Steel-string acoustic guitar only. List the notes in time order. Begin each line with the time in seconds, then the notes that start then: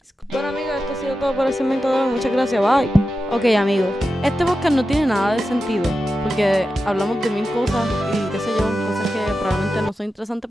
0.32 G3 D4 G4 B4
0.77 G3 D4 G4 B4
1.47 D4 G4 B4
1.70 G3 D4 G4 B4
1.93 D4 G4 B4
2.16 G3 D4 G4 B4
2.62 G3 D4 G4 B4
3.31 D4 G4 B4
3.53 G3 D4 G4 B4
3.77 D4 G4 B4
4.01 F3 A3 C4 F4 A4
4.46 A3 C4 F4 A4
5.15 C4 F4 A4
5.38 A3 C4 F4 A4
5.61 C4 F4 A4
5.84 D3 A3 D4 F#4 A4
6.30 A3 D4 F#4 A4
6.98 D4 F#4 A4
7.20 A3 D4 F#4 A4
7.44 D4 F#4 A4
7.67 G3 D4 G4 B4
7.90 D4 G4 B4
8.12 G3 D4 G4 B4
8.34 D4 G4 B4
8.56 G3 D4 G4 B4
9.03 G3 D4 G4 B4
9.26 D4 G4 B4
9.49 G3 D4 G4 B4
9.71 D4 G4 B4